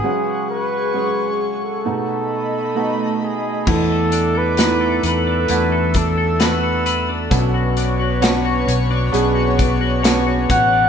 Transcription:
<<
  \new Staff \with { instrumentName = "Analog synth pad" } { \time 4/4 \key b \dorian \tempo 4 = 66 << { cis'''2 b''2 | \key e \mixolydian d'''2 e'''2 | cis'''1 | } \\ { <gis' fis''>2 <a dis''>2 | <a' e''>1 | <b' cis''>1 | } >> }
  \new Staff \with { instrumentName = "Flugelhorn" } { \time 4/4 \key b \dorian gis'8 b'4 r16 a'4.~ a'16 gis'8 | \key e \mixolydian a'8. b'8. b'4 a'8 b'8. r16 | r2. r8 fis''8 | }
  \new Staff \with { instrumentName = "Clean electric guitar" } { \time 4/4 \key b \dorian r1 | \key e \mixolydian e16 a'16 d'16 a'16 b'16 a'16 b'16 d'16 e16 a'16 d'16 a'16 b'16 a'16 b'16 d'16 | b,16 fis'16 d'16 fis'16 cis''16 fis'16 cis''16 d'16 b,16 fis'16 d'16 fis'16 cis''16 fis'16 cis''16 d'16 | }
  \new Staff \with { instrumentName = "Felt piano" } { \time 4/4 \key b \dorian <fis gis cis' fis'>4 <fis gis cis' gis'>4 <a b dis' fis'>4 <a b dis' fis'>4 | \key e \mixolydian <a b d' e'>4 <a b d' dis' e'>4 <a b d' fis'>4 <a b d' fis'>4 | <b cis' d' fis'>4 <b cis' d' fis'>4 <b cis' d' gis'>4 <b cis' d' fis'>4 | }
  \new Staff \with { instrumentName = "Felt piano" } { \clef bass \time 4/4 \key b \dorian cis4. r8 b,4. r8 | \key e \mixolydian e4. r2 r8 | b,4. r2 r8 | }
  \new Staff \with { instrumentName = "Fingered electric bass" } { \clef bass \time 4/4 \key b \dorian r1 | \key e \mixolydian e,4. e,8 e,2 | b,,4. b,,8 b,,4. a,,8 | }
  \new DrumStaff \with { instrumentName = "Drums" } \drummode { \time 4/4 r4 r4 r4 r4 | <cymc bd>8 hh8 <hh sn>8 hh8 hh8 <hh bd>8 <hh sn>8 hh8 | <hh bd>8 hh8 <hh sn>8 hh8 hh8 <hh bd>8 <hh sn>8 <hh bd>8 | }
>>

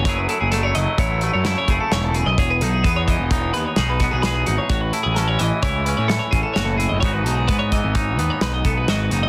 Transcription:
<<
  \new Staff \with { instrumentName = "Clean electric guitar" } { \time 5/4 \key e \major \tempo 4 = 129 cis''16 b'16 a'16 gis'16 a'16 cis''16 dis''8 cis''8 b'16 cis''16 a'16 cis''16 gis'16 a'16 cis''16 a'16 gis'16 dis''16 | cis''16 b'16 a'16 gis'16 b'16 cis''16 dis''8 cis''8 b'16 cis''16 gis'16 b'16 fis'16 gis'16 b'16 gis'16 fis'16 cis''16 | cis''16 b'16 a'16 gis'16 a'16 cis''16 dis''8 cis''8 b'16 cis''16 a'16 cis''16 gis'16 a'16 cis''16 a'16 gis'16 dis''16 | cis''16 b'16 a'16 gis'16 b'16 cis''16 dis''8 cis''8 b'16 cis''16 b'16 dis''16 a'16 b'16 dis''16 b'16 gis'16 dis''16 | }
  \new Staff \with { instrumentName = "Clean electric guitar" } { \time 5/4 \key e \major << { <fis a e' gis'>8 e'8 a4 e'8 a8 e'8 a4. | gis'8 dis'8 b4 dis'8 b8 dis'8 b8 gis'8 dis'8 | fis'8 e'8 cis'4 e'8 cis'8 e'8 cis'8 fis'8 e'8 | <e b dis' fis'>8 dis'8 b4 dis'8 b8 dis'8 b8 fis'8 dis'8 | } \\ { fis,4. fis4. cis4 gis,8 fis,8 | r4. e4. b,4 e,4 | a,4. e4. e4 a,4 | gis,4. e2~ e8 gis,4 | } >> }
  \new Staff \with { instrumentName = "Picked electric bass" } { \clef bass \time 5/4 \key e \major fis,,8 r16 fis,,8. fis,,16 r16 a,,8. fis,8 r16 fis,,16 r16 e,,8. b,,16 | e,,8 b,,8 e,8. e,,8. dis,16 r16 b,,8. b,,8. gis,,16 r16 | a,,8 r16 a,,8. a,,16 r16 cis,8. a,8 r16 a,,16 r16 fis,,8. fis,,16 | gis,,8 b,,8 gis,8. gis,,8. dis,16 r16 b,,8 b,,8 gis,,8 fis,,8 | }
  \new DrumStaff \with { instrumentName = "Drums" } \drummode { \time 5/4 <hh bd>8 hh8 <hh sn>8 hh8 <hh bd>8 hh8 <hh sn>8 <hh bd>8 <hh sn>8 hh8 | <hh bd>8 hh8 <hh bd>8 <hh bd>8 <hh bd>8 hh8 <hh sn>8 <hh bd sn>8 <hh sn>8 hh8 | <hh bd>8 hh8 <hh sn>8 hh8 <hh bd>8 hh8 <hh sn>8 <hh bd>8 <hh sn>8 hh8 | <hh bd>8 hh8 <hh bd>8 <hh bd>8 <hh bd>8 hh8 <hh sn>8 <hh bd>8 <hh sn>8 hh8 | }
>>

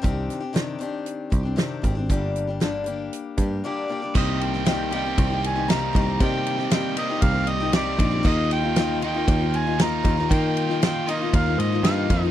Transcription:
<<
  \new Staff \with { instrumentName = "Harmonica" } { \time 4/4 \key c \minor \tempo 4 = 117 r1 | r2. d''4 | ees''8 g''4 g''4 aes''8 bes''4 | g''4 g''8 ees''8 f''8 ees''8 d''4 |
ees''8 g''4 g''4 aes''8 bes''4 | g''4 g''8 ees''8 f''8 ees''8 f''4 | }
  \new Staff \with { instrumentName = "Steel-string acoustic guitar" } { \time 4/4 \key c \minor <c ees c' d' g'>8. <c' d' g'>16 <c ees c' d' g'>8 <ees c' d' g'>4 <ees c' d' g'>16 <c' d' g'>16 <c ees c' d' g'>8 <ees c' d' g'>16 <c' d' g'>16 | <g, d g bes d' g'>8. <g bes d' g'>16 <g, d g bes d' g'>8 <g bes d' g'>4 <g bes d' g'>8 <g, d g bes d' g'>8 <g bes d' g'>16 <g bes d' g'>16 | <c g bes ees' g'>8. <bes ees' g'>16 <c g bes ees' g'>8 <g bes ees' g'>16 <bes ees' g'>8 <bes ees' g'>8 <bes ees' g'>16 <c g bes ees' g'>8 <g bes ees' g'>16 <bes ees' g'>16 | <c g bes ees' g'>8. <bes ees' g'>16 <c g bes ees' g'>8 <g bes ees' g'>16 <bes ees' g'>8 <bes ees' g'>8 <bes ees' g'>16 <c g bes ees' g'>8 <g bes ees' g'>16 <bes ees' g'>16 |
<ees bes ees' f'>8. <bes ees' f'>16 <ees bes ees' f'>8 <ees bes ees' f'>16 <bes ees' f'>8 <bes ees' f'>8 <bes ees' f'>16 <ees bes ees' f'>8 <ees bes ees' f'>16 <bes ees' f'>16 | <ees bes ees' f'>8. <bes ees' f'>16 <ees bes ees' f'>8 <ees bes ees' f'>16 <bes ees' f'>8 <bes ees' f'>8 <bes ees' f'>16 <ees bes ees' f'>8 <ees bes ees' f'>16 <bes ees' f'>16 | }
  \new Staff \with { instrumentName = "Overdriven electric guitar" } { \time 4/4 \key c \minor r1 | r1 | <c ees g c' g'>4. <c ees g c' g'>4. <c ees g c' g'>4 | <c ees g c' g'>4. <c ees g c' g'>4. <c ees g c' g'>4 |
<ees bes ees' f'>4. <ees bes ees' f'>4. <ees bes ees' f'>4 | <ees bes ees' f'>4. <ees bes ees' f'>4. <ees bes ees' f'>4 | }
  \new Staff \with { instrumentName = "Picked electric bass" } { \clef bass \time 4/4 \key c \minor c,8 r2 c,8 r8 aes,,8 | g,,2 r8 g,8 r4 | c,2 c,4. c,8 | c2 c,4. bes,,8 |
ees,2 ees,4. ees,8 | ees2 ees,8 aes,8 g,8 f,8 | }
  \new DrumStaff \with { instrumentName = "Drums" } \drummode { \time 4/4 <hh bd>8 <hh sn>8 <hh sn>8 hh8 hh8 <hh bd>8 <hh sn>8 <hh bd>8 | <hh bd>8 hh8 <hh sn>8 hh8 hh8 <hh bd>8 r4 | <cymc bd>8 cymr16 sn16 <cymr sn>8 cymr8 <bd cymr>8 cymr8 <cymr sn>8 <bd cymr>8 | <bd cymr>8 cymr16 sn16 <cymr sn>8 cymr8 <bd cymr>8 cymr8 <cymr sn>8 <bd cymr>8 |
<cymc bd>8 cymr8 <cymr sn>8 cymr8 <bd cymr>8 cymr8 <cymr sn>8 <bd cymr>16 sn16 | <bd cymr>8 cymr16 sn16 <cymr sn>8 cymr8 <bd cymr>8 cymr8 <cymr sn>8 <bd cymr>8 | }
>>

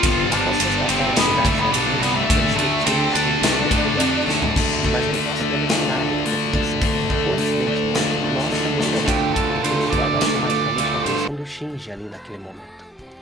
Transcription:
<<
  \new Staff \with { instrumentName = "Lead electric guitar" } { \time 4/4 \key d \minor \tempo 4 = 106 <f' f''>8 <d' d''>4 <c' c''>8 <b b'>8 <a a'>16 <b b'>16 <d' d''>8 <b b'>16 <a a'>16~ | <a a'>8 <a a'>8 <c' c''>8 <d' d''>2 r8 | r1 | r1 |
g'8 a'8 c''8 d''4 d''4 c''8 | }
  \new Staff \with { instrumentName = "Clean electric guitar" } { \time 4/4 \key d \minor r1 | r1 | d8 a8 d8 d'8 f'8 d'8 d8 d'8 | d8 a8 d8 d'8 f'8 d'8 d8 d'8 |
<d a d' f'>8 <d a d' f'>16 <a d' f'>16 <d a d' f'>8 <d a d' f'>8. <a d' f'>8. <d a d' f'>8 <d a d' f'>16 <a d' f'>16 | }
  \new Staff \with { instrumentName = "Distorted electric guitar" } { \clef bass \time 4/4 \key d \minor <g, d g>8 <g, d g>8 <g, d g>8 <g, d g>8 <g, d g>8 <g, d g>8 <g, d g>8 <g, d g>8 | <d a d'>8 <d a d'>8 <d a d'>8 <d a d'>8 <d a d'>8 <d a d'>8 <d a d'>8 <d a d'>8 | <d a d'>8 <d a d'>8 <d a d'>8 <d a d'>8 <d a d'>8 <d a d'>8 <d a d'>8 <d a d'>8 | <d a d'>8 <d a d'>8 <d a d'>8 <d a d'>8 <d a d'>8 <d a d'>8 <d a d'>8 <d a d'>8 |
r1 | }
  \new Staff \with { instrumentName = "Distorted electric guitar" } { \clef bass \time 4/4 \key d \minor <g, d g>8 <g, d g>8 <g, d g>8 <g, d g>8 <g, d g>8 <g, d g>8 <g, d g>8 <g, d g>8 | <d a d'>8 <d a d'>8 <d a d'>8 <d a d'>8 <d a d'>8 <d a d'>8 <d a d'>8 <d a d'>8 | r1 | r1 |
<d a d'>8 <d a d'>8 <d a d'>8 <d a d'>8 <d a d'>8 <d a d'>8 <d a d'>8 <d a d'>8 | }
  \new Staff \with { instrumentName = "Picked electric bass" } { \clef bass \time 4/4 \key d \minor g,,8 g,,8 g,,8 g,,8 f,,8 d,8 b,,8 c,8 | d,8 d,8 d,8 d,8 c,8 a,8 f,8 d,8 | d,8 d,8 d,8 d,8 d,8 d,8 d,8 d,8 | d,8 d,8 d,8 d,8 d,8 d,8 d,8 d,8 |
d,8 d,8 d,8 d,8 d,8 d,8 d,8 g,8 | }
  \new DrumStaff \with { instrumentName = "Drums" } \drummode { \time 4/4 <bd cymr>8 cymr8 cymr8 cymr8 <cymr sn>8 <bd cymr>8 cymr8 <cymr sn>8 | <bd cymr>8 cymr8 cymr8 cymr8 <cymr sn>8 <bd cymr>8 cymr8 sn16 tomfh16 | <cymc bd>8 bd8 hho4 <hho sn>4 hho8 bd8 | <hho bd>8 bd8 hho4 <hho sn>8. sn16 sn8 sn16 sn16 |
<bd cymr>8 <bd cymr>8 cymr16 sn16 <bd cymr>8 <cymr sn>8 cymr8 cymr8 cymr8 | }
>>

